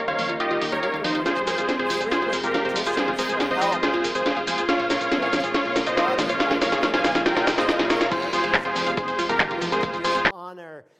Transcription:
Already playing: C#3 G3 A#3 D#4
0.08 D#2 C5 C#5 F5, closed hi-hat
0.19 D#2 F3, open hi-hat
0.29 D#2 F4, closed hi-hat
0.40 F4 G4 D#5, closed hi-hat
0.51 D#2 F4, closed hi-hat
0.62 D#2 A#4, open hi-hat
0.72 D#2 G4 A#4 C#5, closed hi-hat
0.83 F5, closed hi-hat
0.94 D#2 F5, closed hi-hat
1.04 D#2 F3 D#4 C5, open hi-hat
1.15 D#2 F4, closed hi-hat
1.26 C3 G#3 F4 G#4 C5, snare, closed hi-hat, riser, shaker
1.36 F1 C5, closed hi-hat
1.47 F1 G#4 A#4 C5, open hi-hat, shaker
1.58 F1 F4, closed hi-hat, shaker
1.69 C4, snare, closed hi-hat, shaker
1.79 F1 G#4 C5, closed hi-hat
1.90 F1 F3, open hi-hat, shaker
2.01 F1 G#4, closed hi-hat, shaker
2.11 F4 G#4 C5, snare, closed hi-hat, shaker
2.22 F1 F4, closed hi-hat
2.33 F1 A#4, open hi-hat, shaker
2.44 F1 F4 G4 A#4, closed hi-hat, shaker
2.54 F5, snare, closed hi-hat, shaker
2.65 F1 C5, closed hi-hat
2.76 F1 F3, open hi-hat, shaker
2.86 F1 F4 G#4 C5, closed hi-hat, shaker
2.97 F4, snare, closed hi-hat, shaker
3.08 F1 F4, closed hi-hat
3.19 F1 G#4 A#4 C5, open hi-hat, shaker
3.29 F1 G#4, closed hi-hat, shaker
3.40 F5, snare, closed hi-hat, shaker
3.51 F1 C5 D#5, closed hi-hat
3.62 F1 F3, open hi-hat, shaker
3.72 F1 F4, closed hi-hat, shaker
3.83 F4 G#4 C5, snare, closed hi-hat, shaker
3.94 F1 F4, closed hi-hat
4.04 F1 A#4, open hi-hat, shaker
4.15 F1 G#4 C5, closed hi-hat, shaker
4.26 F5, snare, closed hi-hat, shaker
4.37 F1 F5, closed hi-hat
4.47 F1 F3 G#4 C5, open hi-hat, shaker
4.58 F1 F4, closed hi-hat, shaker
4.69 C#3 G#3 A#3 F4 C#5 F5, snare, closed hi-hat, shaker
4.79 A#1 C5, closed hi-hat
4.90 A#1 A#4 C#5 F5, snare, open hi-hat, shaker
5.01 A#1 F4, closed hi-hat, shaker
5.12 C4, snare, closed hi-hat, shaker
5.22 A#1 G#4 C#5 F5, closed hi-hat
5.33 A#1 F3, snare, open hi-hat, shaker
5.44 A#1 G#4, closed hi-hat, shaker
5.54 F4 C#5 F5, snare, closed hi-hat, shaker
5.65 A#1 F4, closed hi-hat
5.76 A#1 A#4, snare, open hi-hat, shaker
5.87 A#1 F4 C5 D#5, closed hi-hat, shaker
5.97 F5, snare, closed hi-hat, shaker
6.08 A#1 C5, closed hi-hat
6.19 A#1 F3, snare, open hi-hat, shaker
6.29 A#1 F4 C#5 F5, closed hi-hat, shaker
6.40 F4, snare, closed hi-hat, shaker
6.51 A#1 F4, snare, closed hi-hat
6.61 A#1 A#4 C#5 F5, snare, open hi-hat, shaker
6.72 A#1 G#4, snare, closed hi-hat, shaker
6.83 F5, snare, closed hi-hat, shaker
6.94 A#1 C5 F5 G#5, snare, closed hi-hat
7.04 A#1 F3, snare, open hi-hat, shaker
7.15 A#1 F4, snare, closed hi-hat, shaker
7.26 F4 A#4 G5, snare, closed hi-hat, swell, shaker
7.37 A#1 F4, snare, closed hi-hat
7.47 A#1 C5, snare, open hi-hat, shaker
7.58 A#1 G#4 C5 D#5, snare, closed hi-hat, shaker
7.69 F4, snare, closed hi-hat, shaker
7.79 A#1 G#4, snare, closed hi-hat
7.90 A#1 F4 A#4 C#5, snare, open hi-hat, shaker
8.01 A#1 F5, snare, closed hi-hat, shaker
8.12 C3 G3 G#3 F4 G#4 C5 C6, kick, closed hi-hat, crash, shaker
8.22 F1 F4, closed hi-hat, shaker
8.33 F1 F4 G#4 C5 C6, open hi-hat, shaker
8.44 F1 F5, closed hi-hat, shaker
8.54 F4, kick, clap, closed hi-hat, shaker
8.65 F1 F4 G#4 C5 C6, closed hi-hat
8.76 F1 F3, open hi-hat, shaker
8.87 F1 F5, closed hi-hat, shaker
8.97 G#4 C5 C6, kick, closed hi-hat, shaker
9.08 F1 C5, closed hi-hat, shaker
9.19 F1 F4, open hi-hat, shaker
9.29 F1 G4 A#4 F5 A#5, closed hi-hat, shaker
9.40 F4, kick, clap, closed hi-hat, shaker
9.51 F1 F4, closed hi-hat
9.62 F1 F3, open hi-hat, shaker
9.72 F1 G#4 A#4 C5 C6, closed hi-hat, shaker
9.83 C#3 F3 F5, kick, closed hi-hat, shaker
9.94 F1 F4, closed hi-hat, shaker
10.04 F1 F4 G#4 C5 C6, open hi-hat, shaker
10.15 F1 F5, closed hi-hat, shaker
10.26 D#4, kick, clap, closed hi-hat, shaker

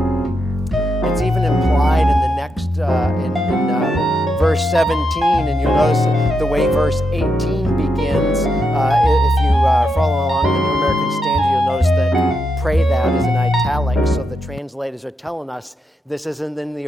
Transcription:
Already playing: F1 C#3 F#3 C4 F4 G#4
0.25 F#1
0.71 G#1 D#5
1.02 F3 A#3 D#4 G#4 C5 F5
1.18 A#1 F#5
1.48 C#3 F3 F#3 C4 G#4
1.64 C#2
1.96 G#5
2.10 D#2
2.56 F2
2.88 F3 A#3 D#4 G#4 C5
3.03 F#2
3.36 F5
3.48 G#2 D3 G3 C4 F4 A4 F#5
3.80 D#3 G#3 C#4 F#4 A#4 A5
3.94 F#2 D#3 G#3 C#4 F#4 A#4 A#5
4.27 C#5
4.40 F2 F5
4.75 A#5
4.86 D#2
4.91 C6
5.18 muted upright bass stroke
5.22 G#5
5.33 C2
5.38 F5
5.64 D#3 G#3 C#4 F#4 C5 G#5
5.79 A#1 F#5
6.14 F5
6.25 G#1
6.30 D#5
6.57 D#3 G#3 C#4 F#4 A#4 C5
6.72 F#1
7.18 A#1 D#3 G#3 C#4 F#4 A#4
7.65 F#1 C#3 F#3 C4 F4 G#4
7.98 A#4
8.11 G#1 E3 A3 D4 G4 B4
8.15 C#5
8.43 D#3 G#3 C#4 F#4 A#4 F5
8.57 A#1
8.62 F#5
8.90 G#5
9.03 C#2 A#5
9.37 G5
9.49 D#2
9.53 G#5
9.84 C#5
9.95 F2 F5
10.29 A#5
10.41 F#2 D#3 G#3 C#4 F#4 A#4 C6
10.73 muted upright bass stroke
10.87 G#2
11.22 A#5
11.34 F#2
11.38 G#5
11.69 F5
11.80 F2
11.85 D#5
12.12 C#3 F#3 C4 F4 G#4 F#5
12.27 C#2 F5
12.62 A#4
12.72 D#2
12.77 C#5
13.04 C#3 F#3 C4 F4 G#4
13.08 F5
13.19 A#1
13.24 F#5
13.54 A#5
13.65 C#2
13.96 D#3 G#3 C#4 F#4 A#4
14.11 F#1

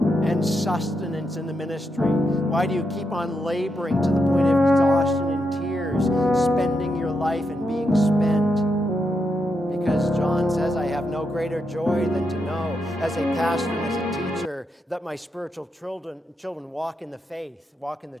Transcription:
Already playing: G#3
0.01 G#2 D#3 F#3
0.05 A#3 B3
1.98 G2 D3 F3 A3
2.02 B3
3.91 F#2 C#3
3.96 F3 G#3 C#4
4.02 A#3
5.91 D#2 B2 D#3 G3 B3
5.97 C#4
7.60 A#3
7.88 G#2 D#3 G#3 A#3
7.93 B3
8.89 F#3
9.55 F3
9.87 C#2 G#2 F3 A#3 B3 D#4
11.84 F#2 F#3 G#3 A#3 C#4 F4 G#4
13.16 C#4
13.38 B3
13.66 A3
13.89 A#3
14.13 C#3
14.35 F3

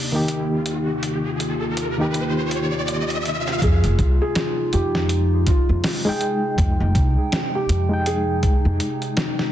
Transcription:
Already playing: D#2 C3 A#3 D#4 G4, riser
0.12 D#3 A#3 D#4 G4
0.28 closed hi-hat
0.65 F4, closed hi-hat
1.03 closed hi-hat
1.40 closed hi-hat
1.77 closed hi-hat
1.97 D#3 A#3 D#4 G4
2.14 closed hi-hat
2.51 closed hi-hat
2.88 closed hi-hat
3.10 closed hi-hat
3.25 closed hi-hat
3.48 snare
3.61 F2 C3 G#3 D#4 F4 G#4, kick, closed hi-hat
3.84 F1, closed hi-hat
3.99 C2, kick, closed hi-hat
4.22 G#4
4.35 snare, closed hi-hat
4.73 F2 G4, closed hi-hat
4.95 snare
5.09 closed hi-hat
5.47 F4, kick, closed hi-hat
5.69 F2
5.84 snare, open hi-hat
6.05 G#3 D#4 G#4 G5
6.21 closed hi-hat
6.58 F2 G5, kick, closed hi-hat
6.80 F1
6.95 C2, kick, closed hi-hat
7.32 snare, closed hi-hat
7.55 G4
7.69 F2, closed hi-hat
7.89 G#3 D#4
7.93 G5
8.06 G#4, closed hi-hat
8.43 kick, closed hi-hat
8.65 F2
8.80 closed hi-hat
9.02 closed hi-hat
9.17 snare, closed hi-hat
9.39 snare

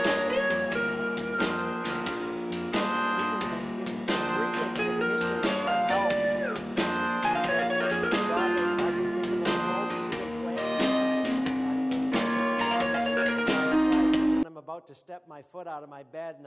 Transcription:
Already playing: D4 G#4 A#4 C#5
0.04 G2 A#2 G3, snare, ride
0.30 C#5
0.49 F2 A#2 G3, ride
0.71 D2 A#2 G3, kick, ride
0.75 A#4
1.17 D#2, kick, ride
1.38 F2 A#2 F3 D4 G#4 C5, snare, ride
1.84 D2 A#2 F3, snare, ride
2.06 A#1 A#2 F3, kick, snare, ride
2.50 F2, ride
2.73 G#2 A#2 G3 D4 G#4 C5, snare, ride
3.18 G2 A#2 G3, ride
3.41 D2 A#2 G3, kick, ride
3.86 A#1, kick, ride
4.08 D2 A#2 F3 D4 G#4 C5, snare, ride
4.53 G#1 A#2 F3, snare, ride
4.75 A#1 A#2 F3 G#4, kick, ride
5.01 A#4
5.20 F2 D4 G#4 C5, ride
5.42 G2 A#2 G3, snare, ride
5.47 C#5
5.67 F5
5.87 F2 A#2 G3 D5, snare, ride
6.10 D2 A#2 G3, kick, ride
6.55 D#2, kick, ride
6.77 F2 A#2 F3 D4 G#4 C5, snare, ride
7.23 D2 A#2 F3 G#5, ride
7.35 F5
7.44 A#1 A#2 F3, kick, ride
7.49 C#5
7.59 F5
7.70 C#5
7.80 A#4
7.89 F2 G#4, ride
8.03 A#4
8.11 G#2 A#2 G3 D4 G#4 C5, snare, ride
8.37 F4
8.56 G2 A#2 G3, ride
8.78 D2 A#2 G3, kick, ride
9.24 A#1, kick, ride
9.45 D2 A#2 F3 D4 G#4 C5, snare, ride
9.90 G#1 A#2 F3, ride
10.12 D#2 D#3 A#3, kick, snare, ride
10.56 A#2 F4 G4 D#5, ride
10.78 C3 D#3 C4, snare, ride
11.23 A#2 D#3 C4, snare, ride
11.45 G2 D#3 C4, kick, ride
11.91 G#2, kick, ride
12.12 A#2 D#3 A#3 F4 G4 C#5, snare, ride
12.57 G2 D#3 A#3, snare, ride
12.61 A#5
12.71 F5
12.79 D#2 D#3 A#3 C#5, kick, ride
12.94 F5
13.06 C#5
13.17 A#4
13.25 A#2 A#4, ride
13.38 A#4
13.46 C#3 D#3 C4 F4 G4 D#5, snare, ride
13.50 A#4
13.72 D#4
13.91 C3 D#3 C4, ride
14.14 G2 D#3 C4, kick, ride

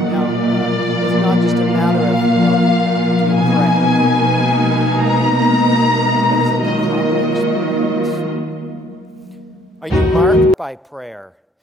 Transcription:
0.05 A#2 F3 A#3 F4 A#4 D5 F5
1.70 F5
3.34 B2 G#3 A#3 D#4 A#4 D#5 G#5
4.99 A#5
6.62 D#3 F#3 A#3 F4 A#4 D#5 F5
9.90 D#2 D#3 F#3 D#4 F#4 A#4, taiko
10.11 D#3 F#4 A#4
10.31 D#2 D#3 G#3 A#4 D#5

